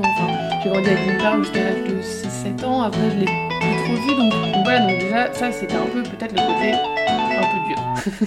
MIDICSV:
0, 0, Header, 1, 3, 480
1, 0, Start_track
1, 0, Key_signature, 3, "major"
1, 0, Tempo, 346220
1, 1661, Time_signature, 4, 2, 24, 8
1, 11104, End_track
2, 0, Start_track
2, 0, Title_t, "Clean electric guitar"
2, 0, Program_c, 0, 27
2, 57, Note_on_c, 0, 81, 106
2, 369, Note_off_c, 0, 81, 0
2, 395, Note_on_c, 0, 79, 75
2, 547, Note_off_c, 0, 79, 0
2, 547, Note_on_c, 0, 76, 76
2, 699, Note_off_c, 0, 76, 0
2, 717, Note_on_c, 0, 79, 80
2, 861, Note_off_c, 0, 79, 0
2, 861, Note_on_c, 0, 76, 94
2, 1016, Note_off_c, 0, 76, 0
2, 1032, Note_on_c, 0, 72, 88
2, 1182, Note_off_c, 0, 72, 0
2, 1187, Note_on_c, 0, 69, 94
2, 1339, Note_off_c, 0, 69, 0
2, 1342, Note_on_c, 0, 72, 87
2, 1497, Note_off_c, 0, 72, 0
2, 1505, Note_on_c, 0, 69, 91
2, 1658, Note_off_c, 0, 69, 0
2, 1658, Note_on_c, 0, 64, 101
2, 1814, Note_off_c, 0, 64, 0
2, 1830, Note_on_c, 0, 62, 90
2, 1990, Note_off_c, 0, 62, 0
2, 1990, Note_on_c, 0, 64, 77
2, 2141, Note_off_c, 0, 64, 0
2, 2149, Note_on_c, 0, 69, 98
2, 3076, Note_off_c, 0, 69, 0
2, 4532, Note_on_c, 0, 69, 97
2, 4847, Note_off_c, 0, 69, 0
2, 4859, Note_on_c, 0, 71, 96
2, 4999, Note_off_c, 0, 71, 0
2, 5005, Note_on_c, 0, 69, 102
2, 5163, Note_off_c, 0, 69, 0
2, 5163, Note_on_c, 0, 71, 84
2, 5339, Note_off_c, 0, 71, 0
2, 5339, Note_on_c, 0, 73, 88
2, 5508, Note_off_c, 0, 73, 0
2, 5508, Note_on_c, 0, 71, 94
2, 5660, Note_off_c, 0, 71, 0
2, 5668, Note_on_c, 0, 73, 89
2, 5824, Note_off_c, 0, 73, 0
2, 5824, Note_on_c, 0, 76, 90
2, 5972, Note_off_c, 0, 76, 0
2, 5977, Note_on_c, 0, 73, 80
2, 6145, Note_off_c, 0, 73, 0
2, 6145, Note_on_c, 0, 76, 85
2, 6281, Note_off_c, 0, 76, 0
2, 6287, Note_on_c, 0, 78, 77
2, 6444, Note_off_c, 0, 78, 0
2, 6450, Note_on_c, 0, 76, 81
2, 6602, Note_off_c, 0, 76, 0
2, 6607, Note_on_c, 0, 78, 93
2, 6769, Note_off_c, 0, 78, 0
2, 6774, Note_on_c, 0, 73, 93
2, 8174, Note_off_c, 0, 73, 0
2, 8843, Note_on_c, 0, 78, 114
2, 8993, Note_off_c, 0, 78, 0
2, 8998, Note_on_c, 0, 81, 91
2, 9164, Note_off_c, 0, 81, 0
2, 9167, Note_on_c, 0, 76, 84
2, 9327, Note_on_c, 0, 78, 112
2, 9329, Note_off_c, 0, 76, 0
2, 9487, Note_off_c, 0, 78, 0
2, 9487, Note_on_c, 0, 81, 85
2, 9648, Note_off_c, 0, 81, 0
2, 9662, Note_on_c, 0, 76, 90
2, 9802, Note_on_c, 0, 78, 92
2, 9816, Note_off_c, 0, 76, 0
2, 9958, Note_off_c, 0, 78, 0
2, 9964, Note_on_c, 0, 81, 83
2, 10126, Note_off_c, 0, 81, 0
2, 10132, Note_on_c, 0, 76, 87
2, 10291, Note_off_c, 0, 76, 0
2, 10296, Note_on_c, 0, 81, 107
2, 11104, Note_off_c, 0, 81, 0
2, 11104, End_track
3, 0, Start_track
3, 0, Title_t, "Steel-string acoustic guitar"
3, 0, Program_c, 1, 25
3, 0, Note_on_c, 1, 45, 76
3, 219, Note_on_c, 1, 52, 72
3, 225, Note_on_c, 1, 57, 88
3, 239, Note_on_c, 1, 61, 88
3, 241, Note_on_c, 1, 66, 96
3, 432, Note_off_c, 1, 66, 0
3, 449, Note_on_c, 1, 66, 65
3, 450, Note_off_c, 1, 52, 0
3, 450, Note_off_c, 1, 61, 0
3, 453, Note_off_c, 1, 57, 0
3, 467, Note_on_c, 1, 61, 51
3, 653, Note_off_c, 1, 45, 0
3, 685, Note_off_c, 1, 66, 0
3, 690, Note_on_c, 1, 40, 93
3, 694, Note_off_c, 1, 61, 0
3, 1161, Note_on_c, 1, 52, 95
3, 1170, Note_on_c, 1, 57, 89
3, 1183, Note_on_c, 1, 61, 93
3, 1185, Note_on_c, 1, 66, 99
3, 1392, Note_off_c, 1, 66, 0
3, 1401, Note_off_c, 1, 52, 0
3, 1406, Note_off_c, 1, 57, 0
3, 1409, Note_on_c, 1, 66, 62
3, 1412, Note_off_c, 1, 61, 0
3, 1429, Note_on_c, 1, 61, 57
3, 1607, Note_off_c, 1, 40, 0
3, 1645, Note_off_c, 1, 66, 0
3, 1653, Note_on_c, 1, 50, 86
3, 1655, Note_off_c, 1, 61, 0
3, 2114, Note_off_c, 1, 50, 0
3, 2130, Note_on_c, 1, 50, 99
3, 2142, Note_on_c, 1, 57, 92
3, 2152, Note_on_c, 1, 59, 93
3, 2161, Note_on_c, 1, 66, 88
3, 2360, Note_off_c, 1, 66, 0
3, 2366, Note_off_c, 1, 50, 0
3, 2372, Note_off_c, 1, 57, 0
3, 2377, Note_off_c, 1, 59, 0
3, 2377, Note_on_c, 1, 66, 59
3, 2398, Note_on_c, 1, 59, 48
3, 2609, Note_off_c, 1, 66, 0
3, 2620, Note_off_c, 1, 59, 0
3, 2620, Note_on_c, 1, 42, 83
3, 3076, Note_off_c, 1, 42, 0
3, 3098, Note_on_c, 1, 47, 94
3, 3556, Note_off_c, 1, 47, 0
3, 3580, Note_on_c, 1, 45, 85
3, 4055, Note_on_c, 1, 52, 90
3, 4061, Note_on_c, 1, 57, 96
3, 4073, Note_on_c, 1, 61, 92
3, 4073, Note_on_c, 1, 66, 80
3, 4275, Note_off_c, 1, 66, 0
3, 4289, Note_off_c, 1, 52, 0
3, 4292, Note_off_c, 1, 57, 0
3, 4292, Note_on_c, 1, 66, 62
3, 4297, Note_off_c, 1, 61, 0
3, 4316, Note_on_c, 1, 61, 56
3, 4493, Note_off_c, 1, 45, 0
3, 4527, Note_off_c, 1, 66, 0
3, 4539, Note_off_c, 1, 61, 0
3, 4540, Note_on_c, 1, 40, 86
3, 5009, Note_on_c, 1, 52, 81
3, 5013, Note_on_c, 1, 57, 93
3, 5024, Note_on_c, 1, 61, 82
3, 5028, Note_on_c, 1, 66, 108
3, 5239, Note_off_c, 1, 66, 0
3, 5246, Note_off_c, 1, 52, 0
3, 5248, Note_off_c, 1, 57, 0
3, 5253, Note_off_c, 1, 61, 0
3, 5256, Note_on_c, 1, 66, 68
3, 5277, Note_on_c, 1, 61, 64
3, 5453, Note_off_c, 1, 40, 0
3, 5489, Note_off_c, 1, 66, 0
3, 5489, Note_on_c, 1, 45, 82
3, 5500, Note_off_c, 1, 61, 0
3, 5965, Note_on_c, 1, 52, 81
3, 5974, Note_on_c, 1, 57, 95
3, 5980, Note_on_c, 1, 61, 84
3, 5991, Note_on_c, 1, 66, 88
3, 6194, Note_off_c, 1, 66, 0
3, 6204, Note_off_c, 1, 52, 0
3, 6208, Note_off_c, 1, 57, 0
3, 6211, Note_off_c, 1, 61, 0
3, 6211, Note_on_c, 1, 66, 55
3, 6233, Note_on_c, 1, 61, 46
3, 6407, Note_off_c, 1, 45, 0
3, 6446, Note_off_c, 1, 66, 0
3, 6448, Note_on_c, 1, 47, 88
3, 6458, Note_off_c, 1, 61, 0
3, 6911, Note_off_c, 1, 47, 0
3, 6936, Note_on_c, 1, 49, 84
3, 7395, Note_off_c, 1, 49, 0
3, 7418, Note_on_c, 1, 50, 82
3, 7873, Note_off_c, 1, 50, 0
3, 7889, Note_on_c, 1, 50, 89
3, 7895, Note_on_c, 1, 57, 86
3, 7905, Note_on_c, 1, 59, 94
3, 7909, Note_on_c, 1, 66, 96
3, 8118, Note_off_c, 1, 66, 0
3, 8125, Note_off_c, 1, 50, 0
3, 8128, Note_off_c, 1, 57, 0
3, 8133, Note_off_c, 1, 59, 0
3, 8135, Note_on_c, 1, 66, 63
3, 8165, Note_on_c, 1, 59, 46
3, 8368, Note_off_c, 1, 66, 0
3, 8383, Note_off_c, 1, 59, 0
3, 8385, Note_on_c, 1, 45, 100
3, 8845, Note_on_c, 1, 50, 91
3, 8854, Note_on_c, 1, 57, 89
3, 8857, Note_on_c, 1, 59, 103
3, 8866, Note_on_c, 1, 66, 105
3, 9083, Note_off_c, 1, 50, 0
3, 9086, Note_off_c, 1, 66, 0
3, 9088, Note_off_c, 1, 57, 0
3, 9089, Note_off_c, 1, 59, 0
3, 9102, Note_on_c, 1, 66, 71
3, 9125, Note_on_c, 1, 59, 48
3, 9294, Note_off_c, 1, 45, 0
3, 9331, Note_off_c, 1, 66, 0
3, 9338, Note_on_c, 1, 50, 89
3, 9343, Note_off_c, 1, 59, 0
3, 9792, Note_off_c, 1, 50, 0
3, 9809, Note_on_c, 1, 50, 89
3, 9819, Note_on_c, 1, 57, 100
3, 9821, Note_on_c, 1, 59, 102
3, 9833, Note_on_c, 1, 66, 95
3, 10039, Note_off_c, 1, 66, 0
3, 10044, Note_off_c, 1, 50, 0
3, 10050, Note_off_c, 1, 57, 0
3, 10050, Note_off_c, 1, 59, 0
3, 10055, Note_on_c, 1, 66, 64
3, 10084, Note_on_c, 1, 59, 53
3, 10288, Note_off_c, 1, 66, 0
3, 10295, Note_on_c, 1, 49, 90
3, 10302, Note_off_c, 1, 59, 0
3, 10753, Note_off_c, 1, 49, 0
3, 10769, Note_on_c, 1, 47, 85
3, 11104, Note_off_c, 1, 47, 0
3, 11104, End_track
0, 0, End_of_file